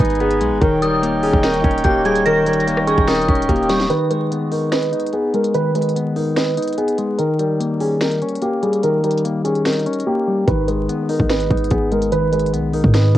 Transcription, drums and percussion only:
0.05 closed hi-hat medium
0.10 closed hi-hat soft
0.15 closed hi-hat soft
0.20 closed hi-hat soft
0.31 closed hi-hat medium
0.41 closed hi-hat medium
0.61 kick loud
0.61 closed hi-hat medium
0.82 closed hi-hat medium
1.03 closed hi-hat medium
1.23 open hi-hat medium
1.33 kick loud
1.43 finger snap medium
1.43 snare loud
1.43 closed hi-hat medium
1.54 closed hi-hat medium
1.64 kick loud
1.64 closed hi-hat soft
1.71 closed hi-hat medium
1.78 closed hi-hat medium
1.84 kick loud
1.84 closed hi-hat medium
2.05 closed hi-hat soft
2.15 closed hi-hat medium
2.26 closed hi-hat medium
2.46 closed hi-hat medium
2.53 closed hi-hat medium
2.60 closed hi-hat soft
2.67 closed hi-hat medium
2.77 cross-stick loud
2.87 closed hi-hat medium
2.87 open hi-hat medium
2.98 kick medium
2.98 closed hi-hat soft
3.07 finger snap medium
3.07 snare loud
3.07 closed hi-hat medium
3.15 closed hi-hat medium
3.22 closed hi-hat soft
3.28 kick loud
3.28 closed hi-hat soft
3.35 closed hi-hat medium
3.42 closed hi-hat medium
3.49 kick medium
3.49 closed hi-hat medium
3.56 closed hi-hat medium
3.63 closed hi-hat soft
3.69 snare loud
3.69 closed hi-hat medium
3.80 snare loud
3.90 closed hi-hat medium
4.11 closed hi-hat medium
4.32 closed hi-hat medium
4.52 open hi-hat medium
4.72 finger snap medium
4.72 snare loud
4.72 closed hi-hat medium
4.83 closed hi-hat medium
4.93 closed hi-hat soft
5.00 closed hi-hat medium
5.07 closed hi-hat medium
5.13 closed hi-hat medium
5.34 closed hi-hat soft
5.44 closed hi-hat medium
5.54 closed hi-hat medium
5.75 closed hi-hat medium
5.82 closed hi-hat medium
5.89 closed hi-hat medium
5.96 closed hi-hat medium
6.16 open hi-hat medium
6.36 finger snap medium
6.36 snare loud
6.36 closed hi-hat medium
6.57 closed hi-hat medium
6.62 closed hi-hat medium
6.68 closed hi-hat soft
6.73 closed hi-hat soft
6.78 closed hi-hat soft
6.88 closed hi-hat medium
6.98 closed hi-hat medium
7.19 closed hi-hat medium
7.39 closed hi-hat medium
7.61 closed hi-hat medium
7.80 open hi-hat medium
8.01 finger snap medium
8.01 snare loud
8.01 closed hi-hat medium
8.11 closed hi-hat medium
8.22 closed hi-hat soft
8.29 closed hi-hat medium
8.35 closed hi-hat medium
8.42 closed hi-hat medium
8.63 closed hi-hat soft
8.73 closed hi-hat medium
8.83 closed hi-hat medium
9.04 closed hi-hat medium
9.11 closed hi-hat medium
9.18 closed hi-hat soft
9.25 closed hi-hat medium
9.45 closed hi-hat medium
9.45 open hi-hat medium
9.55 closed hi-hat soft
9.65 finger snap medium
9.65 snare loud
9.65 closed hi-hat medium
9.72 closed hi-hat medium
9.79 closed hi-hat soft
9.86 closed hi-hat soft
9.93 closed hi-hat medium
10.00 closed hi-hat medium
10.48 kick loud
10.48 closed hi-hat medium
10.68 closed hi-hat medium
10.89 closed hi-hat medium
11.09 open hi-hat medium
11.20 kick loud
11.29 finger snap medium
11.29 snare loud
11.29 closed hi-hat medium
11.40 closed hi-hat medium
11.50 kick loud
11.50 closed hi-hat soft
11.57 closed hi-hat medium
11.64 closed hi-hat medium
11.70 kick medium
11.70 closed hi-hat medium
11.92 closed hi-hat soft
12.02 closed hi-hat medium
12.12 closed hi-hat medium
12.33 closed hi-hat medium
12.40 closed hi-hat medium
12.46 closed hi-hat medium
12.54 closed hi-hat medium
12.74 open hi-hat medium
12.84 kick loud
12.94 finger snap medium
12.94 snare loud
12.94 closed hi-hat medium

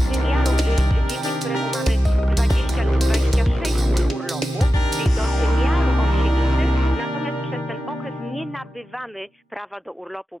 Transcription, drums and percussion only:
0.13 closed hi-hat soft
0.13 tambourine soft
0.46 closed hi-hat medium
0.46 tambourine medium
0.58 snare loud
0.58 tambourine medium
0.78 closed hi-hat medium
0.78 tambourine soft
0.91 kick loud
1.09 closed hi-hat medium
1.09 tambourine medium
1.23 tambourine medium
1.41 closed hi-hat medium
1.41 tambourine soft
1.55 cross-stick soft
1.73 closed hi-hat medium
1.73 tambourine medium
1.86 snare loud
1.86 tambourine medium
2.05 kick medium
2.05 cross-stick soft
2.05 tambourine soft
2.09 cross-stick soft
2.12 cross-stick soft
2.15 cross-stick soft
2.18 cross-stick soft
2.23 cross-stick soft
2.28 cross-stick soft
2.32 cross-stick soft
2.37 closed hi-hat medium
2.37 tambourine medium
2.50 kick loud
2.50 tambourine medium
2.69 cross-stick soft
2.69 closed hi-hat soft
2.69 tambourine soft
3.01 closed hi-hat medium
3.01 tambourine medium
3.14 snare loud
3.14 tambourine medium
3.33 closed hi-hat medium
3.33 tambourine soft
3.46 kick loud
3.65 cross-stick medium
3.65 closed hi-hat medium
3.65 tambourine medium
3.78 tambourine medium
3.97 cross-stick soft
3.97 closed hi-hat medium
3.97 tambourine soft
4.10 snare soft
4.29 closed hi-hat medium
4.29 tambourine medium
4.42 snare loud
4.42 tambourine medium
4.61 kick loud
4.61 closed hi-hat soft
4.61 tambourine soft
4.74 kick medium
4.92 closed hi-hat medium
4.92 tambourine medium
5.06 kick loud
5.06 crash medium

